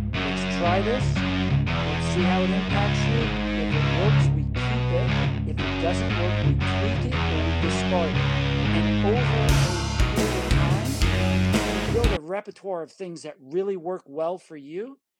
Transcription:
0.00 0.11 C#1 medium
0.13 0.61 F#1 medium
0.13 0.64 F#2 loud
0.65 0.97 G#1 medium
0.65 0.98 G#2 loud
0.99 1.15 C#1 medium
0.99 1.15 C#2 medium
1.16 1.48 F#1 loud
1.16 1.49 F#2 loud
1.50 1.66 C#1 medium
1.50 1.67 C#2 medium
1.67 2.15 E1 loud
1.67 2.18 E2 loud
2.18 2.66 F#1 loud
2.18 2.69 F#2 loud
2.68 3.16 C#1 loud
2.68 3.19 C#2 loud
3.19 3.67 G#1 loud
3.19 3.71 G#2 loud
3.70 4.02 C#1 loud
3.70 4.04 C#2 loud
4.05 4.21 C#1 medium
4.05 4.21 C#2 loud
4.22 4.54 C#1 medium
4.22 4.50 C#2 medium
4.55 5.03 B1 medium
4.55 5.06 B2 medium
5.07 5.23 C#1 medium
5.07 5.23 C#2 loud
5.25 5.56 C#1 medium
5.25 5.52 C#2 medium
5.59 6.06 F#1 medium
5.59 6.09 F#2 loud
6.09 6.41 G#1 loud
6.09 6.42 G#2 loud
6.43 6.59 C#1 medium
6.43 6.60 C#2 medium
6.60 6.92 F#1 medium
6.60 6.93 F#2 loud
6.95 7.11 C#1 medium
6.95 7.11 C#2 medium
7.12 7.59 E1 loud
7.12 7.62 E2 loud
7.63 8.11 F#1 loud
7.63 8.13 F#2 loud
8.13 8.61 C#1 loud
8.13 8.64 C#2 loud
8.65 9.12 G#1 loud
8.65 9.15 G#2 loud
9.15 9.47 C#1 loud
9.15 9.48 C#2 medium
9.49 9.65 C#1 medium
9.49 9.66 C#2 loud
9.49 kick loud
9.49 crash loud
9.66 9.98 C#1 medium
9.66 9.94 C#2 medium
10.00 10.48 B1 medium
10.00 10.51 B2 loud
10.00 kick loud
10.16 snare loud
10.16 open hi-hat medium
10.50 10.67 C#1 medium
10.50 10.68 C#2 loud
10.50 kick loud
10.68 11.00 C#1 medium
10.68 10.96 C#2 medium
10.68 snare soft
10.85 open hi-hat medium
11.02 11.50 F#1 medium
11.02 11.53 F#2 loud
11.02 kick loud
11.53 11.85 G#1 medium
11.53 11.87 G#2 loud
11.53 snare loud
11.53 open hi-hat medium
11.87 12.03 C#1 medium
11.87 12.04 C#2 medium
12.04 12.17 F#1 medium
12.04 12.17 F#2 loud
12.04 kick loud

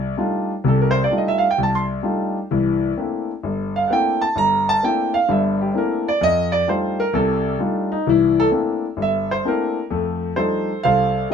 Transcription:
0.00 0.13 C2 medium
0.17 0.51 G3 medium
0.17 0.51 A3 medium
0.17 0.51 D4 medium
0.17 0.51 D#4 medium
0.17 0.51 F4 medium
0.64 1.05 C2 medium
0.64 1.05 C3 medium
0.68 0.82 A4 medium
0.81 0.96 A#4 medium
0.91 1.01 C5 loud
1.04 1.11 D5 medium
1.11 1.44 G3 medium
1.11 1.44 A3 medium
1.11 1.44 D4 soft
1.11 1.44 D#4 medium
1.11 1.44 F4 medium
1.18 1.30 D#5 medium
1.28 1.43 E5 medium
1.38 1.48 F5 medium
1.51 1.58 G5 medium
1.58 1.98 C2 medium
1.63 1.76 A5 medium
1.75 1.84 C6 medium
2.03 2.36 G3 medium
2.03 2.37 A3 medium
2.03 2.36 D4 medium
2.03 2.37 D#4 medium
2.03 2.37 F4 medium
2.51 2.91 C2 medium
2.51 2.91 E3 medium
2.97 3.30 A3 medium
2.97 3.30 A#3 soft
2.97 3.30 C4 soft
2.97 3.30 D4 soft
2.97 3.30 E4 medium
3.43 3.84 G1 medium
3.76 3.90 F5 medium
3.88 4.23 A3 medium
3.88 4.23 A#3 soft
3.88 4.23 C4 medium
3.88 4.23 D4 soft
3.88 4.23 E4 medium
3.88 3.91 F#5 medium
3.93 4.21 G5 loud
4.21 4.36 A5 medium
4.36 4.76 G1 medium
4.36 4.67 A#5 loud
4.69 4.83 A5 loud
4.83 5.15 A3 medium
4.83 5.15 A#3 medium
4.83 5.15 C4 medium
4.83 5.16 D4 medium
4.83 5.16 E4 medium
4.83 5.14 G5 medium
5.14 5.28 F5 loud
5.29 5.69 G1 medium
5.29 5.69 G2 medium
5.29 5.60 E5 medium
5.61 5.75 G4 medium
5.74 6.07 A3 medium
5.74 6.07 A#3 medium
5.74 6.07 C4 soft
5.74 6.08 D4 medium
5.74 6.08 E4 medium
5.74 6.07 A#4 medium
6.08 6.22 D5 medium
6.21 6.61 F2 medium
6.21 6.53 D#5 loud
6.52 6.67 D5 loud
6.68 7.00 G3 medium
6.68 7.00 A3 medium
6.68 7.00 D4 soft
6.68 7.01 D#4 soft
6.68 7.00 F4 medium
6.68 6.99 C5 medium
7.00 7.14 A#4 loud
7.13 7.54 C2 medium
7.13 7.54 C3 medium
7.13 7.57 A4 medium
7.59 7.92 G3 medium
7.59 7.93 A3 medium
7.59 7.92 D4 medium
7.59 7.90 D#4 medium
7.59 7.93 F4 medium
7.92 8.06 D#4 medium
8.07 8.47 C2 medium
8.07 8.47 E3 medium
8.07 8.38 E4 medium
8.40 8.48 A4 loud
8.51 8.85 A3 medium
8.51 8.85 A#3 medium
8.51 8.85 C4 medium
8.51 8.85 D4 medium
8.51 8.85 E4 medium
8.97 9.38 G1 medium
9.02 9.31 E5 medium
9.31 9.45 C5 medium
9.45 9.78 A3 medium
9.45 9.78 A#3 medium
9.45 9.78 C4 medium
9.45 9.78 D4 medium
9.45 9.78 E4 medium
9.45 9.83 A#4 medium
9.90 10.31 F2 medium
9.90 10.31 A3 medium
10.36 10.69 F3 soft
10.36 10.70 G3 soft
10.36 10.70 A3 soft
10.36 10.70 D4 soft
10.36 10.70 D#4 medium
10.36 10.83 A4 medium
10.36 10.80 C5 medium
10.83 11.24 C2 medium
10.83 11.34 A4 medium
10.83 11.34 C5 medium
10.83 11.27 F5 loud
11.30 11.34 F3 medium
11.30 11.34 G3 soft
11.30 11.34 D4 medium
11.30 11.34 D#4 medium

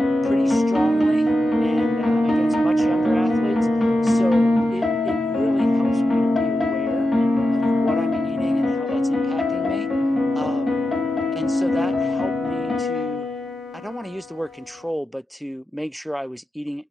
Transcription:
0.00 0.52 B3 medium
0.00 0.25 C#4 medium
0.00 0.52 E4 loud
0.25 0.49 C#4 medium
0.50 0.74 A#3 medium
0.75 0.99 D#4 loud
1.01 1.25 D#4 loud
1.26 1.41 B3 medium
1.52 1.76 A#3 medium
1.78 2.02 B3 medium
2.03 2.27 A#3 medium
2.29 2.52 D#4 loud
2.54 2.78 D#4 loud
2.79 2.94 B3 medium
3.05 3.29 A#3 medium
3.30 3.54 B3 medium
3.56 3.79 A#3 medium
3.81 4.05 A#3 medium
4.07 4.21 A#3 loud
4.32 4.55 A#3 medium
4.56 4.81 A#3 medium
4.82 5.06 E4 loud
5.08 5.32 E4 medium
5.34 5.48 C#4 medium
5.59 5.83 A#3 medium
5.85 6.09 C#4 medium
6.10 6.34 A#3 medium
6.36 6.59 E4 medium
6.60 6.84 E4 medium
6.87 7.01 C#4 medium
7.12 7.36 A#3 medium
7.37 7.61 C#4 medium
7.63 7.86 A#3 medium
7.88 8.11 E4 medium
8.12 8.37 E4 medium
8.37 8.52 C#4 medium
8.63 8.88 B3 medium
8.89 9.13 C#4 medium
9.13 9.38 B3 medium
9.39 9.63 E4 medium
9.65 9.89 E4 medium
9.90 10.05 C#4 medium
10.16 10.40 B3 medium
10.41 10.66 C#4 medium
10.67 10.91 B3 medium
10.91 11.15 E4 medium
11.17 11.42 E4 medium
11.42 11.57 C#4 medium
11.68 11.93 B3 medium
11.93 12.18 E5 medium
12.19 12.43 B3 medium
12.45 12.68 B3 medium
12.70 12.94 B3 medium

